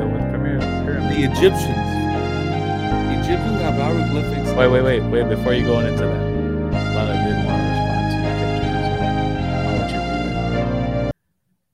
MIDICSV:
0, 0, Header, 1, 5, 480
1, 0, Start_track
1, 0, Tempo, 772201
1, 372, Time_signature, 4, 2, 24, 8
1, 2287, Tempo, 761421
1, 6972, End_track
2, 0, Start_track
2, 0, Title_t, "Violin section"
2, 0, Program_c, 0, 48
2, 375, Note_on_c, 0, 77, 86
2, 483, Note_off_c, 0, 77, 0
2, 620, Note_on_c, 0, 79, 82
2, 800, Note_off_c, 0, 79, 0
2, 821, Note_on_c, 0, 82, 61
2, 859, Note_off_c, 0, 82, 0
2, 860, Note_on_c, 0, 80, 82
2, 1336, Note_off_c, 0, 80, 0
2, 1338, Note_on_c, 0, 77, 89
2, 1575, Note_off_c, 0, 77, 0
2, 1579, Note_on_c, 0, 79, 80
2, 2052, Note_off_c, 0, 79, 0
2, 2059, Note_on_c, 0, 77, 89
2, 2773, Note_off_c, 0, 77, 0
2, 2784, Note_on_c, 0, 74, 73
2, 2999, Note_off_c, 0, 74, 0
2, 3029, Note_on_c, 0, 74, 61
2, 3132, Note_off_c, 0, 74, 0
2, 3266, Note_on_c, 0, 74, 83
2, 3948, Note_off_c, 0, 74, 0
2, 4222, Note_on_c, 0, 77, 99
2, 4434, Note_off_c, 0, 77, 0
2, 4457, Note_on_c, 0, 79, 94
2, 4687, Note_off_c, 0, 79, 0
2, 4697, Note_on_c, 0, 80, 93
2, 5167, Note_off_c, 0, 80, 0
2, 5174, Note_on_c, 0, 77, 96
2, 5406, Note_off_c, 0, 77, 0
2, 5413, Note_on_c, 0, 79, 85
2, 5885, Note_off_c, 0, 79, 0
2, 5892, Note_on_c, 0, 77, 92
2, 6609, Note_off_c, 0, 77, 0
2, 6615, Note_on_c, 0, 74, 70
2, 6653, Note_off_c, 0, 74, 0
2, 6662, Note_on_c, 0, 72, 60
2, 6698, Note_off_c, 0, 72, 0
2, 6702, Note_on_c, 0, 74, 69
2, 6842, Note_off_c, 0, 74, 0
2, 6850, Note_on_c, 0, 74, 66
2, 6972, Note_off_c, 0, 74, 0
2, 6972, End_track
3, 0, Start_track
3, 0, Title_t, "Grand piano"
3, 0, Program_c, 1, 0
3, 0, Control_c, 1, 64, 127
3, 0, Note_on_c, 1, 60, 69
3, 0, Note_on_c, 1, 65, 64
3, 0, Note_on_c, 1, 70, 65
3, 0, Note_on_c, 1, 71, 58
3, 0, Note_on_c, 1, 72, 79
3, 0, Note_on_c, 1, 74, 52
3, 0, Note_on_c, 1, 75, 50
3, 0, Note_on_c, 1, 77, 58
3, 0, Note_on_c, 1, 79, 52
3, 4, Note_on_c, 1, 80, 50
3, 118, Note_off_c, 1, 80, 0
3, 123, Note_off_c, 1, 79, 0
3, 123, Note_on_c, 1, 79, 51
3, 344, Note_off_c, 1, 60, 0
3, 345, Note_off_c, 1, 65, 0
3, 346, Note_off_c, 1, 70, 0
3, 351, Note_off_c, 1, 79, 0
3, 358, Note_on_c, 1, 60, 52
3, 362, Note_on_c, 1, 65, 48
3, 363, Note_on_c, 1, 48, 47
3, 363, Note_on_c, 1, 68, 49
3, 367, Note_off_c, 1, 75, 0
3, 367, Note_on_c, 1, 75, 61
3, 368, Note_off_c, 1, 72, 0
3, 380, Note_off_c, 1, 71, 0
3, 380, Control_c, 1, 64, 0
3, 381, Note_off_c, 1, 74, 0
3, 383, Note_off_c, 1, 77, 0
3, 480, Control_c, 1, 64, 127
3, 823, Note_off_c, 1, 60, 0
3, 825, Note_off_c, 1, 65, 0
3, 825, Note_off_c, 1, 68, 0
3, 828, Note_off_c, 1, 75, 0
3, 844, Note_on_c, 1, 60, 54
3, 845, Note_on_c, 1, 65, 47
3, 850, Note_on_c, 1, 75, 64
3, 851, Note_on_c, 1, 68, 52
3, 1065, Note_off_c, 1, 48, 0
3, 1304, Note_off_c, 1, 60, 0
3, 1305, Note_off_c, 1, 65, 0
3, 1307, Note_off_c, 1, 75, 0
3, 1308, Note_off_c, 1, 68, 0
3, 1329, Note_on_c, 1, 60, 56
3, 1333, Note_on_c, 1, 65, 54
3, 1333, Note_on_c, 1, 68, 57
3, 1336, Note_on_c, 1, 75, 63
3, 1785, Note_off_c, 1, 60, 0
3, 1787, Note_off_c, 1, 65, 0
3, 1787, Note_off_c, 1, 68, 0
3, 1788, Note_off_c, 1, 75, 0
3, 1804, Note_on_c, 1, 60, 63
3, 1806, Note_on_c, 1, 65, 61
3, 1809, Note_on_c, 1, 68, 60
3, 1812, Note_on_c, 1, 70, 73
3, 2260, Note_off_c, 1, 60, 0
3, 2261, Note_off_c, 1, 65, 0
3, 2263, Note_off_c, 1, 68, 0
3, 2264, Note_off_c, 1, 70, 0
3, 2289, Note_on_c, 1, 58, 49
3, 2290, Note_on_c, 1, 46, 48
3, 2290, Note_on_c, 1, 65, 51
3, 2290, Note_on_c, 1, 68, 55
3, 2291, Note_on_c, 1, 53, 52
3, 2292, Note_on_c, 1, 74, 54
3, 2295, Control_c, 1, 64, 0
3, 2422, Control_c, 1, 64, 127
3, 2745, Note_off_c, 1, 58, 0
3, 2746, Note_off_c, 1, 65, 0
3, 2746, Note_off_c, 1, 68, 0
3, 2747, Note_off_c, 1, 74, 0
3, 2770, Note_on_c, 1, 58, 56
3, 2771, Note_on_c, 1, 65, 50
3, 2774, Note_on_c, 1, 68, 51
3, 2776, Note_on_c, 1, 74, 69
3, 2984, Note_off_c, 1, 46, 0
3, 2985, Note_off_c, 1, 53, 0
3, 3224, Note_off_c, 1, 58, 0
3, 3224, Note_off_c, 1, 65, 0
3, 3226, Note_off_c, 1, 68, 0
3, 3227, Note_off_c, 1, 74, 0
3, 3248, Note_on_c, 1, 58, 55
3, 3251, Note_on_c, 1, 68, 51
3, 3252, Note_on_c, 1, 65, 61
3, 3256, Note_on_c, 1, 74, 69
3, 3701, Note_off_c, 1, 58, 0
3, 3703, Note_off_c, 1, 65, 0
3, 3703, Note_off_c, 1, 68, 0
3, 3706, Note_off_c, 1, 74, 0
3, 3734, Note_on_c, 1, 58, 69
3, 3734, Note_on_c, 1, 65, 70
3, 3738, Note_on_c, 1, 68, 65
3, 3740, Note_on_c, 1, 70, 76
3, 4182, Note_off_c, 1, 58, 0
3, 4182, Note_off_c, 1, 65, 0
3, 4185, Note_off_c, 1, 68, 0
3, 4186, Note_off_c, 1, 70, 0
3, 4204, Note_on_c, 1, 60, 54
3, 4207, Note_on_c, 1, 44, 51
3, 4208, Note_on_c, 1, 63, 51
3, 4210, Control_c, 1, 64, 0
3, 4211, Note_on_c, 1, 51, 45
3, 4211, Note_on_c, 1, 75, 68
3, 4212, Note_on_c, 1, 68, 53
3, 4332, Control_c, 1, 64, 127
3, 4656, Note_off_c, 1, 60, 0
3, 4658, Note_off_c, 1, 63, 0
3, 4660, Note_off_c, 1, 68, 0
3, 4660, Note_off_c, 1, 75, 0
3, 4683, Note_on_c, 1, 60, 63
3, 4684, Note_on_c, 1, 63, 51
3, 4688, Note_on_c, 1, 68, 50
3, 4688, Note_on_c, 1, 75, 65
3, 4896, Note_off_c, 1, 44, 0
3, 4898, Note_off_c, 1, 51, 0
3, 5136, Note_off_c, 1, 60, 0
3, 5136, Note_off_c, 1, 63, 0
3, 5138, Note_off_c, 1, 75, 0
3, 5139, Note_off_c, 1, 68, 0
3, 5160, Note_on_c, 1, 63, 57
3, 5161, Note_on_c, 1, 60, 61
3, 5163, Note_on_c, 1, 68, 60
3, 5166, Note_on_c, 1, 75, 65
3, 5614, Note_off_c, 1, 63, 0
3, 5615, Note_off_c, 1, 60, 0
3, 5616, Note_off_c, 1, 68, 0
3, 5617, Note_off_c, 1, 75, 0
3, 5644, Note_on_c, 1, 60, 69
3, 5645, Note_on_c, 1, 63, 62
3, 5648, Note_on_c, 1, 68, 61
3, 5651, Note_on_c, 1, 75, 74
3, 6098, Note_off_c, 1, 60, 0
3, 6099, Note_off_c, 1, 63, 0
3, 6100, Note_off_c, 1, 68, 0
3, 6102, Note_off_c, 1, 75, 0
3, 6121, Note_on_c, 1, 60, 53
3, 6125, Note_on_c, 1, 65, 48
3, 6126, Note_on_c, 1, 46, 50
3, 6126, Note_on_c, 1, 53, 50
3, 6127, Note_on_c, 1, 70, 47
3, 6128, Control_c, 1, 64, 0
3, 6131, Note_on_c, 1, 74, 55
3, 6221, Control_c, 1, 64, 127
3, 6579, Note_off_c, 1, 60, 0
3, 6581, Note_off_c, 1, 65, 0
3, 6582, Note_off_c, 1, 70, 0
3, 6584, Note_off_c, 1, 74, 0
3, 6607, Note_on_c, 1, 65, 56
3, 6609, Note_on_c, 1, 60, 53
3, 6611, Note_on_c, 1, 70, 58
3, 6615, Note_on_c, 1, 74, 64
3, 6822, Note_off_c, 1, 53, 0
3, 6823, Note_off_c, 1, 46, 0
3, 6972, Note_off_c, 1, 60, 0
3, 6972, Note_off_c, 1, 65, 0
3, 6972, Note_off_c, 1, 70, 0
3, 6972, Note_off_c, 1, 74, 0
3, 6972, End_track
4, 0, Start_track
4, 0, Title_t, "Analog synth pad"
4, 0, Program_c, 2, 89
4, 0, Note_on_c, 2, 48, 73
4, 0, Note_on_c, 2, 58, 72
4, 0, Note_on_c, 2, 62, 86
4, 349, Note_off_c, 2, 62, 0
4, 350, Note_off_c, 2, 48, 0
4, 350, Note_off_c, 2, 58, 0
4, 366, Note_on_c, 2, 56, 72
4, 366, Note_on_c, 2, 65, 80
4, 368, Note_on_c, 2, 51, 79
4, 2265, Note_off_c, 2, 65, 0
4, 2266, Note_off_c, 2, 51, 0
4, 2285, Note_on_c, 2, 46, 74
4, 2288, Note_on_c, 2, 62, 86
4, 4182, Note_off_c, 2, 46, 0
4, 4183, Note_off_c, 2, 62, 0
4, 4205, Note_on_c, 2, 48, 81
4, 4205, Note_on_c, 2, 63, 89
4, 6091, Note_off_c, 2, 56, 0
4, 6101, Note_off_c, 2, 63, 0
4, 6113, Note_on_c, 2, 62, 85
4, 6117, Note_on_c, 2, 58, 73
4, 6972, Note_off_c, 2, 48, 0
4, 6972, Note_off_c, 2, 58, 0
4, 6972, Note_off_c, 2, 62, 0
4, 6972, End_track
5, 0, Start_track
5, 0, Title_t, "Fretless electric bass"
5, 0, Program_c, 3, 35
5, 0, Note_on_c, 3, 32, 60
5, 98, Note_off_c, 3, 32, 0
5, 120, Note_on_c, 3, 36, 76
5, 350, Note_off_c, 3, 36, 0
5, 365, Note_on_c, 3, 29, 86
5, 705, Note_off_c, 3, 29, 0
5, 725, Note_on_c, 3, 29, 60
5, 1569, Note_off_c, 3, 29, 0
5, 1569, Note_on_c, 3, 31, 77
5, 1792, Note_off_c, 3, 31, 0
5, 1807, Note_on_c, 3, 32, 84
5, 2030, Note_off_c, 3, 32, 0
5, 2045, Note_on_c, 3, 29, 77
5, 2268, Note_off_c, 3, 29, 0
5, 2289, Note_on_c, 3, 34, 101
5, 2624, Note_off_c, 3, 34, 0
5, 2650, Note_on_c, 3, 34, 71
5, 3461, Note_off_c, 3, 34, 0
5, 3487, Note_on_c, 3, 32, 81
5, 3939, Note_off_c, 3, 32, 0
5, 3965, Note_on_c, 3, 39, 87
5, 4186, Note_off_c, 3, 39, 0
5, 4205, Note_on_c, 3, 32, 98
5, 4536, Note_off_c, 3, 32, 0
5, 4562, Note_on_c, 3, 32, 79
5, 5374, Note_off_c, 3, 32, 0
5, 5402, Note_on_c, 3, 31, 81
5, 5623, Note_off_c, 3, 31, 0
5, 5636, Note_on_c, 3, 32, 76
5, 5860, Note_off_c, 3, 32, 0
5, 5881, Note_on_c, 3, 29, 80
5, 6104, Note_off_c, 3, 29, 0
5, 6123, Note_on_c, 3, 34, 94
5, 6458, Note_off_c, 3, 34, 0
5, 6486, Note_on_c, 3, 34, 78
5, 6972, Note_off_c, 3, 34, 0
5, 6972, End_track
0, 0, End_of_file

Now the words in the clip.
up with pyramid. pyramid. The Egyptians. Egyptians have hieroglyphics. wait, wait, of- wait, wait. Before you go on into that, Lila did want to respond to your picture, so I'll let you read that.